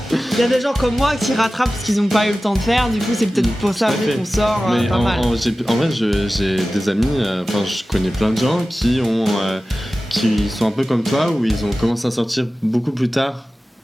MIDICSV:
0, 0, Header, 1, 2, 480
1, 0, Start_track
1, 0, Tempo, 447761
1, 1772, Time_signature, 4, 2, 24, 8
1, 12763, End_track
2, 0, Start_track
2, 0, Title_t, "Drums"
2, 91, Note_on_c, 9, 82, 72
2, 105, Note_on_c, 9, 51, 72
2, 198, Note_off_c, 9, 82, 0
2, 212, Note_off_c, 9, 51, 0
2, 329, Note_on_c, 9, 82, 86
2, 332, Note_on_c, 9, 51, 112
2, 342, Note_on_c, 9, 38, 118
2, 436, Note_off_c, 9, 82, 0
2, 439, Note_off_c, 9, 51, 0
2, 449, Note_off_c, 9, 38, 0
2, 570, Note_on_c, 9, 51, 75
2, 574, Note_on_c, 9, 82, 74
2, 677, Note_off_c, 9, 51, 0
2, 681, Note_off_c, 9, 82, 0
2, 691, Note_on_c, 9, 82, 28
2, 799, Note_off_c, 9, 82, 0
2, 806, Note_on_c, 9, 51, 102
2, 813, Note_on_c, 9, 36, 105
2, 813, Note_on_c, 9, 82, 90
2, 913, Note_off_c, 9, 51, 0
2, 920, Note_off_c, 9, 36, 0
2, 921, Note_off_c, 9, 82, 0
2, 1050, Note_on_c, 9, 51, 80
2, 1054, Note_on_c, 9, 36, 78
2, 1059, Note_on_c, 9, 82, 73
2, 1157, Note_off_c, 9, 51, 0
2, 1162, Note_off_c, 9, 36, 0
2, 1166, Note_off_c, 9, 82, 0
2, 1293, Note_on_c, 9, 51, 108
2, 1293, Note_on_c, 9, 82, 85
2, 1304, Note_on_c, 9, 38, 113
2, 1400, Note_off_c, 9, 82, 0
2, 1401, Note_off_c, 9, 51, 0
2, 1411, Note_off_c, 9, 38, 0
2, 1423, Note_on_c, 9, 82, 26
2, 1530, Note_off_c, 9, 82, 0
2, 1538, Note_on_c, 9, 82, 68
2, 1540, Note_on_c, 9, 51, 76
2, 1646, Note_off_c, 9, 82, 0
2, 1647, Note_off_c, 9, 51, 0
2, 1777, Note_on_c, 9, 36, 114
2, 1777, Note_on_c, 9, 51, 109
2, 1781, Note_on_c, 9, 82, 86
2, 1884, Note_off_c, 9, 36, 0
2, 1884, Note_off_c, 9, 51, 0
2, 1888, Note_off_c, 9, 82, 0
2, 2016, Note_on_c, 9, 51, 75
2, 2019, Note_on_c, 9, 82, 74
2, 2123, Note_off_c, 9, 51, 0
2, 2126, Note_off_c, 9, 82, 0
2, 2254, Note_on_c, 9, 51, 112
2, 2258, Note_on_c, 9, 82, 89
2, 2265, Note_on_c, 9, 38, 120
2, 2361, Note_off_c, 9, 51, 0
2, 2366, Note_off_c, 9, 82, 0
2, 2372, Note_off_c, 9, 38, 0
2, 2496, Note_on_c, 9, 82, 69
2, 2497, Note_on_c, 9, 51, 72
2, 2603, Note_off_c, 9, 82, 0
2, 2605, Note_off_c, 9, 51, 0
2, 2737, Note_on_c, 9, 82, 106
2, 2738, Note_on_c, 9, 51, 89
2, 2739, Note_on_c, 9, 36, 106
2, 2844, Note_off_c, 9, 82, 0
2, 2845, Note_off_c, 9, 51, 0
2, 2846, Note_off_c, 9, 36, 0
2, 2976, Note_on_c, 9, 82, 77
2, 2978, Note_on_c, 9, 36, 89
2, 2982, Note_on_c, 9, 51, 71
2, 3083, Note_off_c, 9, 82, 0
2, 3085, Note_off_c, 9, 36, 0
2, 3090, Note_off_c, 9, 51, 0
2, 3103, Note_on_c, 9, 82, 32
2, 3211, Note_off_c, 9, 82, 0
2, 3217, Note_on_c, 9, 51, 89
2, 3217, Note_on_c, 9, 82, 102
2, 3228, Note_on_c, 9, 38, 100
2, 3324, Note_off_c, 9, 82, 0
2, 3325, Note_off_c, 9, 51, 0
2, 3335, Note_off_c, 9, 38, 0
2, 3451, Note_on_c, 9, 82, 73
2, 3453, Note_on_c, 9, 51, 73
2, 3558, Note_off_c, 9, 82, 0
2, 3560, Note_off_c, 9, 51, 0
2, 3570, Note_on_c, 9, 82, 29
2, 3678, Note_off_c, 9, 82, 0
2, 3682, Note_on_c, 9, 51, 95
2, 3691, Note_on_c, 9, 36, 112
2, 3692, Note_on_c, 9, 82, 96
2, 3789, Note_off_c, 9, 51, 0
2, 3799, Note_off_c, 9, 36, 0
2, 3799, Note_off_c, 9, 82, 0
2, 3815, Note_on_c, 9, 82, 28
2, 3922, Note_off_c, 9, 82, 0
2, 3926, Note_on_c, 9, 82, 75
2, 3930, Note_on_c, 9, 51, 74
2, 4033, Note_off_c, 9, 82, 0
2, 4037, Note_off_c, 9, 51, 0
2, 4052, Note_on_c, 9, 82, 30
2, 4159, Note_off_c, 9, 82, 0
2, 4162, Note_on_c, 9, 51, 107
2, 4163, Note_on_c, 9, 82, 96
2, 4172, Note_on_c, 9, 38, 127
2, 4269, Note_off_c, 9, 51, 0
2, 4271, Note_off_c, 9, 82, 0
2, 4279, Note_off_c, 9, 38, 0
2, 4401, Note_on_c, 9, 82, 71
2, 4405, Note_on_c, 9, 51, 78
2, 4508, Note_off_c, 9, 82, 0
2, 4513, Note_off_c, 9, 51, 0
2, 4640, Note_on_c, 9, 82, 110
2, 4651, Note_on_c, 9, 36, 98
2, 4657, Note_on_c, 9, 38, 60
2, 4747, Note_off_c, 9, 82, 0
2, 4758, Note_off_c, 9, 36, 0
2, 4764, Note_off_c, 9, 38, 0
2, 4783, Note_on_c, 9, 38, 58
2, 4889, Note_on_c, 9, 82, 75
2, 4890, Note_off_c, 9, 38, 0
2, 4893, Note_on_c, 9, 48, 78
2, 4996, Note_off_c, 9, 82, 0
2, 5000, Note_off_c, 9, 48, 0
2, 5010, Note_on_c, 9, 82, 33
2, 5011, Note_on_c, 9, 48, 68
2, 5117, Note_off_c, 9, 82, 0
2, 5118, Note_off_c, 9, 48, 0
2, 5130, Note_on_c, 9, 82, 103
2, 5135, Note_on_c, 9, 47, 86
2, 5237, Note_off_c, 9, 82, 0
2, 5242, Note_off_c, 9, 47, 0
2, 5250, Note_on_c, 9, 45, 84
2, 5256, Note_on_c, 9, 82, 29
2, 5358, Note_off_c, 9, 45, 0
2, 5363, Note_off_c, 9, 82, 0
2, 5367, Note_on_c, 9, 82, 76
2, 5374, Note_on_c, 9, 43, 104
2, 5474, Note_off_c, 9, 82, 0
2, 5481, Note_off_c, 9, 43, 0
2, 5489, Note_on_c, 9, 43, 93
2, 5596, Note_off_c, 9, 43, 0
2, 5606, Note_on_c, 9, 51, 103
2, 5609, Note_on_c, 9, 36, 109
2, 5714, Note_off_c, 9, 51, 0
2, 5716, Note_off_c, 9, 36, 0
2, 5850, Note_on_c, 9, 51, 76
2, 5957, Note_off_c, 9, 51, 0
2, 6084, Note_on_c, 9, 51, 101
2, 6094, Note_on_c, 9, 38, 118
2, 6191, Note_off_c, 9, 51, 0
2, 6202, Note_off_c, 9, 38, 0
2, 6332, Note_on_c, 9, 51, 67
2, 6439, Note_off_c, 9, 51, 0
2, 6568, Note_on_c, 9, 51, 76
2, 6571, Note_on_c, 9, 36, 102
2, 6676, Note_off_c, 9, 51, 0
2, 6678, Note_off_c, 9, 36, 0
2, 6808, Note_on_c, 9, 51, 65
2, 6811, Note_on_c, 9, 36, 79
2, 6916, Note_off_c, 9, 51, 0
2, 6918, Note_off_c, 9, 36, 0
2, 7049, Note_on_c, 9, 51, 88
2, 7060, Note_on_c, 9, 38, 98
2, 7157, Note_off_c, 9, 51, 0
2, 7167, Note_off_c, 9, 38, 0
2, 7290, Note_on_c, 9, 51, 68
2, 7398, Note_off_c, 9, 51, 0
2, 7531, Note_on_c, 9, 36, 108
2, 7532, Note_on_c, 9, 51, 83
2, 7638, Note_off_c, 9, 36, 0
2, 7639, Note_off_c, 9, 51, 0
2, 7766, Note_on_c, 9, 51, 68
2, 7873, Note_off_c, 9, 51, 0
2, 8013, Note_on_c, 9, 51, 105
2, 8024, Note_on_c, 9, 38, 120
2, 8120, Note_off_c, 9, 51, 0
2, 8131, Note_off_c, 9, 38, 0
2, 8249, Note_on_c, 9, 51, 71
2, 8356, Note_off_c, 9, 51, 0
2, 8489, Note_on_c, 9, 51, 91
2, 8491, Note_on_c, 9, 36, 92
2, 8596, Note_off_c, 9, 51, 0
2, 8599, Note_off_c, 9, 36, 0
2, 8730, Note_on_c, 9, 51, 70
2, 8731, Note_on_c, 9, 36, 78
2, 8837, Note_off_c, 9, 51, 0
2, 8838, Note_off_c, 9, 36, 0
2, 8966, Note_on_c, 9, 51, 99
2, 8977, Note_on_c, 9, 38, 107
2, 9073, Note_off_c, 9, 51, 0
2, 9084, Note_off_c, 9, 38, 0
2, 9211, Note_on_c, 9, 51, 69
2, 9318, Note_off_c, 9, 51, 0
2, 9450, Note_on_c, 9, 36, 109
2, 9451, Note_on_c, 9, 51, 104
2, 9557, Note_off_c, 9, 36, 0
2, 9558, Note_off_c, 9, 51, 0
2, 9694, Note_on_c, 9, 51, 77
2, 9801, Note_off_c, 9, 51, 0
2, 9925, Note_on_c, 9, 51, 105
2, 9936, Note_on_c, 9, 38, 122
2, 10032, Note_off_c, 9, 51, 0
2, 10043, Note_off_c, 9, 38, 0
2, 10167, Note_on_c, 9, 51, 66
2, 10274, Note_off_c, 9, 51, 0
2, 10399, Note_on_c, 9, 51, 85
2, 10408, Note_on_c, 9, 36, 98
2, 10506, Note_off_c, 9, 51, 0
2, 10515, Note_off_c, 9, 36, 0
2, 10644, Note_on_c, 9, 51, 70
2, 10647, Note_on_c, 9, 36, 88
2, 10751, Note_off_c, 9, 51, 0
2, 10754, Note_off_c, 9, 36, 0
2, 10884, Note_on_c, 9, 51, 89
2, 10895, Note_on_c, 9, 38, 109
2, 10991, Note_off_c, 9, 51, 0
2, 11002, Note_off_c, 9, 38, 0
2, 11129, Note_on_c, 9, 36, 101
2, 11131, Note_on_c, 9, 51, 65
2, 11236, Note_off_c, 9, 36, 0
2, 11238, Note_off_c, 9, 51, 0
2, 11372, Note_on_c, 9, 51, 86
2, 11479, Note_off_c, 9, 51, 0
2, 11608, Note_on_c, 9, 51, 68
2, 11715, Note_off_c, 9, 51, 0
2, 11848, Note_on_c, 9, 51, 100
2, 11858, Note_on_c, 9, 38, 119
2, 11955, Note_off_c, 9, 51, 0
2, 11965, Note_off_c, 9, 38, 0
2, 12091, Note_on_c, 9, 51, 67
2, 12198, Note_off_c, 9, 51, 0
2, 12329, Note_on_c, 9, 36, 102
2, 12332, Note_on_c, 9, 51, 88
2, 12436, Note_off_c, 9, 36, 0
2, 12439, Note_off_c, 9, 51, 0
2, 12566, Note_on_c, 9, 36, 83
2, 12566, Note_on_c, 9, 51, 69
2, 12673, Note_off_c, 9, 36, 0
2, 12673, Note_off_c, 9, 51, 0
2, 12763, End_track
0, 0, End_of_file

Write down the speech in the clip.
Il y a des gens comme moi qui rattrapent ce qu'ils n'ont pas eu le temps de faire, du coup, c'est peut-être Mm, pour ça qu'on sort euh, pas en, mal. en- en vrai, j'ai des amis, euh, enfin, je connais plein de gens qui ont, qui sont un peu comme toi, où ils ont commencé à sortir beaucoup plus tard.